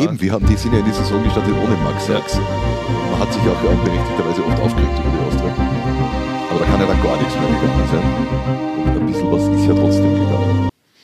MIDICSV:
0, 0, Header, 1, 7, 480
1, 0, Start_track
1, 0, Tempo, 542495
1, 382, Time_signature, 4, 2, 24, 8
1, 5178, Tempo, 547445
1, 9425, End_track
2, 0, Start_track
2, 0, Title_t, "Violin section"
2, 0, Program_c, 0, 48
2, 383, Note_on_c, 0, 74, 33
2, 390, Note_on_c, 0, 70, 33
2, 4185, Note_off_c, 0, 70, 0
2, 4220, Note_on_c, 0, 67, 44
2, 5141, Note_off_c, 0, 74, 0
2, 5181, Note_on_c, 0, 72, 49
2, 7851, Note_off_c, 0, 67, 0
2, 7887, Note_off_c, 0, 72, 0
2, 8061, Note_on_c, 0, 70, 34
2, 8061, Note_on_c, 0, 74, 37
2, 9425, Note_off_c, 0, 70, 0
2, 9425, Note_off_c, 0, 74, 0
2, 9425, End_track
3, 0, Start_track
3, 0, Title_t, "French horn section"
3, 0, Program_c, 1, 60
3, 7555, Note_on_c, 1, 63, 53
3, 8018, Note_off_c, 1, 63, 0
3, 8044, Note_on_c, 1, 62, 54
3, 8993, Note_off_c, 1, 62, 0
3, 9020, Note_on_c, 1, 60, 54
3, 9425, Note_off_c, 1, 60, 0
3, 9425, End_track
4, 0, Start_track
4, 0, Title_t, "Viola section"
4, 0, Program_c, 2, 48
4, 388, Note_on_c, 2, 62, 33
4, 393, Note_on_c, 2, 67, 38
4, 435, Note_off_c, 2, 62, 0
4, 630, Note_on_c, 2, 62, 25
4, 677, Note_off_c, 2, 62, 0
4, 749, Note_on_c, 2, 62, 44
4, 796, Note_off_c, 2, 62, 0
4, 865, Note_on_c, 2, 60, 27
4, 914, Note_off_c, 2, 60, 0
4, 987, Note_on_c, 2, 62, 28
4, 1035, Note_off_c, 2, 62, 0
4, 1106, Note_on_c, 2, 62, 35
4, 1154, Note_off_c, 2, 62, 0
4, 1237, Note_on_c, 2, 60, 29
4, 1283, Note_off_c, 2, 60, 0
4, 1359, Note_on_c, 2, 62, 37
4, 1405, Note_off_c, 2, 62, 0
4, 1473, Note_on_c, 2, 60, 29
4, 1520, Note_off_c, 2, 60, 0
4, 1590, Note_on_c, 2, 62, 31
4, 1637, Note_off_c, 2, 62, 0
4, 1723, Note_on_c, 2, 62, 37
4, 1768, Note_off_c, 2, 62, 0
4, 2073, Note_on_c, 2, 62, 37
4, 2119, Note_off_c, 2, 62, 0
4, 2195, Note_on_c, 2, 60, 29
4, 2240, Note_off_c, 2, 60, 0
4, 2274, Note_off_c, 2, 67, 0
4, 2317, Note_on_c, 2, 60, 37
4, 2318, Note_on_c, 2, 65, 37
4, 2362, Note_off_c, 2, 60, 0
4, 2551, Note_on_c, 2, 60, 30
4, 2597, Note_off_c, 2, 60, 0
4, 2671, Note_on_c, 2, 60, 38
4, 2717, Note_off_c, 2, 60, 0
4, 2784, Note_on_c, 2, 58, 28
4, 2831, Note_off_c, 2, 58, 0
4, 2917, Note_on_c, 2, 60, 27
4, 2961, Note_off_c, 2, 60, 0
4, 3042, Note_on_c, 2, 60, 42
4, 3085, Note_off_c, 2, 60, 0
4, 3148, Note_on_c, 2, 58, 32
4, 3194, Note_off_c, 2, 58, 0
4, 3265, Note_on_c, 2, 60, 38
4, 3311, Note_off_c, 2, 60, 0
4, 3377, Note_on_c, 2, 58, 31
4, 3425, Note_off_c, 2, 58, 0
4, 3504, Note_on_c, 2, 60, 33
4, 3551, Note_off_c, 2, 60, 0
4, 3626, Note_on_c, 2, 60, 46
4, 3672, Note_off_c, 2, 60, 0
4, 3978, Note_on_c, 2, 60, 44
4, 4025, Note_off_c, 2, 60, 0
4, 4106, Note_on_c, 2, 58, 36
4, 4152, Note_off_c, 2, 58, 0
4, 4220, Note_on_c, 2, 60, 51
4, 4267, Note_off_c, 2, 60, 0
4, 4460, Note_on_c, 2, 60, 27
4, 4507, Note_off_c, 2, 60, 0
4, 4577, Note_on_c, 2, 60, 52
4, 4625, Note_off_c, 2, 60, 0
4, 4707, Note_on_c, 2, 58, 30
4, 4752, Note_off_c, 2, 58, 0
4, 4825, Note_on_c, 2, 60, 36
4, 4871, Note_off_c, 2, 60, 0
4, 4948, Note_on_c, 2, 60, 54
4, 4993, Note_off_c, 2, 60, 0
4, 5080, Note_on_c, 2, 58, 35
4, 5124, Note_off_c, 2, 58, 0
4, 5183, Note_off_c, 2, 65, 0
4, 5183, Note_on_c, 2, 60, 48
4, 5186, Note_on_c, 2, 63, 44
4, 5229, Note_off_c, 2, 60, 0
4, 5305, Note_on_c, 2, 58, 40
4, 5351, Note_off_c, 2, 58, 0
4, 5420, Note_on_c, 2, 60, 38
4, 5467, Note_off_c, 2, 60, 0
4, 5537, Note_on_c, 2, 60, 51
4, 5585, Note_off_c, 2, 60, 0
4, 5908, Note_on_c, 2, 60, 50
4, 5953, Note_off_c, 2, 60, 0
4, 6019, Note_on_c, 2, 58, 38
4, 6065, Note_off_c, 2, 58, 0
4, 6135, Note_on_c, 2, 60, 45
4, 6182, Note_off_c, 2, 60, 0
4, 6365, Note_on_c, 2, 60, 38
4, 6413, Note_off_c, 2, 60, 0
4, 6489, Note_on_c, 2, 60, 62
4, 6537, Note_off_c, 2, 60, 0
4, 6607, Note_on_c, 2, 58, 44
4, 6655, Note_off_c, 2, 58, 0
4, 6739, Note_on_c, 2, 60, 39
4, 6785, Note_off_c, 2, 60, 0
4, 6851, Note_on_c, 2, 60, 50
4, 6899, Note_off_c, 2, 60, 0
4, 6961, Note_on_c, 2, 58, 36
4, 7011, Note_off_c, 2, 58, 0
4, 7086, Note_on_c, 2, 60, 48
4, 7135, Note_off_c, 2, 60, 0
4, 7201, Note_on_c, 2, 58, 34
4, 7251, Note_off_c, 2, 58, 0
4, 7333, Note_on_c, 2, 60, 35
4, 7381, Note_off_c, 2, 60, 0
4, 7462, Note_on_c, 2, 60, 42
4, 7509, Note_off_c, 2, 60, 0
4, 7815, Note_on_c, 2, 60, 44
4, 7865, Note_off_c, 2, 60, 0
4, 7889, Note_off_c, 2, 63, 0
4, 7939, Note_on_c, 2, 58, 34
4, 7988, Note_off_c, 2, 58, 0
4, 8055, Note_on_c, 2, 70, 31
4, 8057, Note_off_c, 2, 70, 0
4, 8057, Note_on_c, 2, 70, 36
4, 9425, Note_off_c, 2, 70, 0
4, 9425, End_track
5, 0, Start_track
5, 0, Title_t, "Cello section"
5, 0, Program_c, 3, 48
5, 387, Note_on_c, 3, 43, 32
5, 434, Note_off_c, 3, 43, 0
5, 632, Note_on_c, 3, 43, 25
5, 679, Note_off_c, 3, 43, 0
5, 750, Note_on_c, 3, 43, 44
5, 797, Note_off_c, 3, 43, 0
5, 883, Note_on_c, 3, 43, 29
5, 928, Note_off_c, 3, 43, 0
5, 994, Note_on_c, 3, 43, 30
5, 1040, Note_off_c, 3, 43, 0
5, 1116, Note_on_c, 3, 43, 41
5, 1162, Note_off_c, 3, 43, 0
5, 1238, Note_on_c, 3, 43, 28
5, 1284, Note_off_c, 3, 43, 0
5, 1357, Note_on_c, 3, 43, 44
5, 1403, Note_off_c, 3, 43, 0
5, 1476, Note_on_c, 3, 43, 28
5, 1522, Note_off_c, 3, 43, 0
5, 1601, Note_on_c, 3, 43, 32
5, 1646, Note_off_c, 3, 43, 0
5, 1708, Note_on_c, 3, 43, 39
5, 1756, Note_off_c, 3, 43, 0
5, 2069, Note_on_c, 3, 43, 40
5, 2116, Note_off_c, 3, 43, 0
5, 2186, Note_on_c, 3, 43, 27
5, 2233, Note_off_c, 3, 43, 0
5, 2308, Note_on_c, 3, 46, 37
5, 2355, Note_off_c, 3, 46, 0
5, 2555, Note_on_c, 3, 46, 31
5, 2600, Note_off_c, 3, 46, 0
5, 2673, Note_on_c, 3, 46, 42
5, 2718, Note_off_c, 3, 46, 0
5, 2797, Note_on_c, 3, 46, 33
5, 2841, Note_off_c, 3, 46, 0
5, 2907, Note_on_c, 3, 46, 31
5, 2953, Note_off_c, 3, 46, 0
5, 3026, Note_on_c, 3, 46, 41
5, 3072, Note_off_c, 3, 46, 0
5, 3139, Note_on_c, 3, 46, 32
5, 3186, Note_off_c, 3, 46, 0
5, 3262, Note_on_c, 3, 46, 41
5, 3308, Note_off_c, 3, 46, 0
5, 3379, Note_on_c, 3, 46, 29
5, 3426, Note_off_c, 3, 46, 0
5, 3498, Note_on_c, 3, 46, 31
5, 3545, Note_off_c, 3, 46, 0
5, 3612, Note_on_c, 3, 46, 42
5, 3661, Note_off_c, 3, 46, 0
5, 3968, Note_on_c, 3, 46, 49
5, 4018, Note_off_c, 3, 46, 0
5, 4098, Note_on_c, 3, 46, 29
5, 4145, Note_off_c, 3, 46, 0
5, 4218, Note_on_c, 3, 48, 37
5, 4265, Note_off_c, 3, 48, 0
5, 4458, Note_on_c, 3, 48, 36
5, 4506, Note_off_c, 3, 48, 0
5, 4577, Note_on_c, 3, 48, 53
5, 4625, Note_off_c, 3, 48, 0
5, 4691, Note_on_c, 3, 48, 37
5, 4740, Note_off_c, 3, 48, 0
5, 4811, Note_on_c, 3, 48, 40
5, 4860, Note_off_c, 3, 48, 0
5, 4935, Note_on_c, 3, 48, 51
5, 4983, Note_off_c, 3, 48, 0
5, 5051, Note_on_c, 3, 48, 35
5, 5100, Note_off_c, 3, 48, 0
5, 5172, Note_on_c, 3, 48, 57
5, 5220, Note_off_c, 3, 48, 0
5, 5285, Note_on_c, 3, 48, 37
5, 5335, Note_off_c, 3, 48, 0
5, 5410, Note_on_c, 3, 48, 39
5, 5459, Note_off_c, 3, 48, 0
5, 5535, Note_on_c, 3, 48, 52
5, 5583, Note_off_c, 3, 48, 0
5, 5881, Note_on_c, 3, 48, 59
5, 5931, Note_off_c, 3, 48, 0
5, 6010, Note_on_c, 3, 48, 36
5, 6058, Note_off_c, 3, 48, 0
5, 6122, Note_on_c, 3, 48, 45
5, 6172, Note_off_c, 3, 48, 0
5, 6364, Note_on_c, 3, 48, 40
5, 6413, Note_off_c, 3, 48, 0
5, 6486, Note_on_c, 3, 48, 54
5, 6535, Note_off_c, 3, 48, 0
5, 6615, Note_on_c, 3, 48, 42
5, 6661, Note_off_c, 3, 48, 0
5, 6736, Note_on_c, 3, 48, 44
5, 6783, Note_off_c, 3, 48, 0
5, 6855, Note_on_c, 3, 48, 56
5, 6902, Note_off_c, 3, 48, 0
5, 6975, Note_on_c, 3, 48, 34
5, 7022, Note_off_c, 3, 48, 0
5, 7089, Note_on_c, 3, 48, 51
5, 7137, Note_off_c, 3, 48, 0
5, 7211, Note_on_c, 3, 48, 36
5, 7259, Note_off_c, 3, 48, 0
5, 7328, Note_on_c, 3, 48, 38
5, 7377, Note_off_c, 3, 48, 0
5, 7456, Note_on_c, 3, 48, 49
5, 7504, Note_off_c, 3, 48, 0
5, 7812, Note_on_c, 3, 48, 48
5, 7862, Note_off_c, 3, 48, 0
5, 7945, Note_on_c, 3, 48, 29
5, 7993, Note_off_c, 3, 48, 0
5, 8065, Note_on_c, 3, 43, 37
5, 9425, Note_off_c, 3, 43, 0
5, 9425, End_track
6, 0, Start_track
6, 0, Title_t, "Double bass section"
6, 0, Program_c, 4, 48
6, 379, Note_on_c, 4, 31, 39
6, 428, Note_off_c, 4, 31, 0
6, 629, Note_on_c, 4, 31, 31
6, 677, Note_off_c, 4, 31, 0
6, 869, Note_on_c, 4, 31, 28
6, 916, Note_off_c, 4, 31, 0
6, 1110, Note_on_c, 4, 31, 36
6, 1157, Note_off_c, 4, 31, 0
6, 1346, Note_on_c, 4, 31, 39
6, 1394, Note_off_c, 4, 31, 0
6, 1599, Note_on_c, 4, 31, 25
6, 1644, Note_off_c, 4, 31, 0
6, 2069, Note_on_c, 4, 31, 38
6, 2116, Note_off_c, 4, 31, 0
6, 2309, Note_on_c, 4, 34, 37
6, 2355, Note_off_c, 4, 34, 0
6, 2545, Note_on_c, 4, 34, 32
6, 2592, Note_off_c, 4, 34, 0
6, 2778, Note_on_c, 4, 34, 34
6, 2826, Note_off_c, 4, 34, 0
6, 3014, Note_on_c, 4, 34, 39
6, 3062, Note_off_c, 4, 34, 0
6, 3253, Note_on_c, 4, 34, 46
6, 3301, Note_off_c, 4, 34, 0
6, 3482, Note_on_c, 4, 34, 28
6, 3533, Note_off_c, 4, 34, 0
6, 3976, Note_on_c, 4, 34, 45
6, 4024, Note_off_c, 4, 34, 0
6, 4209, Note_on_c, 4, 36, 39
6, 4259, Note_off_c, 4, 36, 0
6, 4457, Note_on_c, 4, 36, 34
6, 4504, Note_off_c, 4, 36, 0
6, 4707, Note_on_c, 4, 36, 32
6, 4752, Note_off_c, 4, 36, 0
6, 4937, Note_on_c, 4, 36, 45
6, 4985, Note_off_c, 4, 36, 0
6, 5175, Note_on_c, 4, 36, 47
6, 5223, Note_off_c, 4, 36, 0
6, 5409, Note_on_c, 4, 36, 31
6, 5458, Note_off_c, 4, 36, 0
6, 5890, Note_on_c, 4, 36, 46
6, 5938, Note_off_c, 4, 36, 0
6, 6126, Note_on_c, 4, 36, 54
6, 6175, Note_off_c, 4, 36, 0
6, 6367, Note_on_c, 4, 36, 38
6, 6415, Note_off_c, 4, 36, 0
6, 6608, Note_on_c, 4, 36, 41
6, 6656, Note_off_c, 4, 36, 0
6, 6849, Note_on_c, 4, 36, 52
6, 6897, Note_off_c, 4, 36, 0
6, 7096, Note_on_c, 4, 36, 54
6, 7143, Note_off_c, 4, 36, 0
6, 7336, Note_on_c, 4, 36, 32
6, 7383, Note_off_c, 4, 36, 0
6, 7823, Note_on_c, 4, 36, 44
6, 7871, Note_off_c, 4, 36, 0
6, 8065, Note_on_c, 4, 31, 34
6, 9425, Note_off_c, 4, 31, 0
6, 9425, End_track
7, 0, Start_track
7, 0, Title_t, "Taiko and cinematic ensemble drums"
7, 390, Note_on_c, 9, 41, 35
7, 478, Note_off_c, 9, 41, 0
7, 1111, Note_on_c, 9, 41, 25
7, 1200, Note_off_c, 9, 41, 0
7, 4222, Note_on_c, 9, 41, 42
7, 4310, Note_off_c, 9, 41, 0
7, 9425, End_track
0, 0, End_of_file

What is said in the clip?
Eben, wir haben, die sind ja in die Saison gestartet ohne Max Ja. Sachs. Man hat sich auch äh, berechtigterweise oft aufgeregt über die Austria. Aber da kann ja dann gar nichts mehr gegangen sein. Und ein bisschen was ist ja trotzdem gegangen.